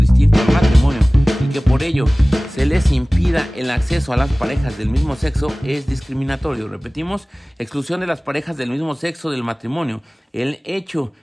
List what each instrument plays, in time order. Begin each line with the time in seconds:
0.09 fingered electric bass B1
0.22 fingered electric bass G#1
0.35 snare
0.48 fingered electric bass B1, snare
0.62 fingered electric bass C2, snare
0.75 fingered electric bass C#2, kick, closed hi-hat
0.89 snare
1.01 muted fingered electric bass stroke, kick, closed hi-hat
1.14 fingered electric bass C#3, kick
1.27 muted fingered electric bass stroke, snare, closed hi-hat
1.40 fingered electric bass C#3
1.54 closed hi-hat
1.67 fingered electric bass B2, kick, snare
1.80 muted fingered electric bass stroke, closed hi-hat
1.94 fingered electric bass C#3
2.06 kick, snare, open hi-hat
2.19 fingered electric bass C#2, kick
2.32 snare, closed hi-hat
2.58 fingered electric bass C#2, closed hi-hat
2.72 fingered electric bass C2, snare
2.85 fingered electric bass C#2, kick, closed hi-hat
3.12 fingered electric bass F2, kick, closed hi-hat
3.25 kick, snare
3.37 snare, closed hi-hat
3.64 closed hi-hat
3.77 kick, snare
3.90 fingered electric bass C#2, closed hi-hat
4.17 fingered electric bass C#3, kick, open hi-hat
4.30 kick, snare
4.43 snare, closed hi-hat
4.57 fingered electric bass C#3, kick
4.69 snare, closed hi-hat
4.84 fingered electric bass C2
4.96 fingered electric bass C#2, kick, closed hi-hat
5.10 snare
5.22 muted fingered electric bass stroke, kick, closed hi-hat
5.36 fingered electric bass C#3, kick
5.48 muted fingered electric bass stroke, snare, closed hi-hat
5.62 fingered electric bass C#3
5.75 closed hi-hat
5.88 fingered electric bass B2, kick, snare
6.01 muted fingered electric bass stroke, closed hi-hat
6.15 fingered electric bass C#3
6.28 kick, snare, open hi-hat
6.41 fingered electric bass C#2, kick
6.55 snare, closed hi-hat
6.81 fingered electric bass C#2, closed hi-hat
6.95 fingered electric bass C2, snare
7.07 fingered electric bass C#2, kick, closed hi-hat
7.34 fingered electric bass F2, kick, closed hi-hat
7.47 kick, snare
7.60 snare, closed hi-hat
7.87 closed hi-hat
7.99 kick, snare
8.13 fingered electric bass C#2, closed hi-hat
8.39 fingered electric bass C#3, kick, open hi-hat
8.52 kick, snare
8.66 snare
8.79 fingered electric bass C#3
8.92 snare
9.05 fingered electric bass C2, snare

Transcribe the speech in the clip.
distinto al matrimonio y que por ello se les impida el acceso a las parejas del mismo sexo es discriminatorio. Repetimos, exclusión de las parejas del mismo sexo del matrimonio. El hecho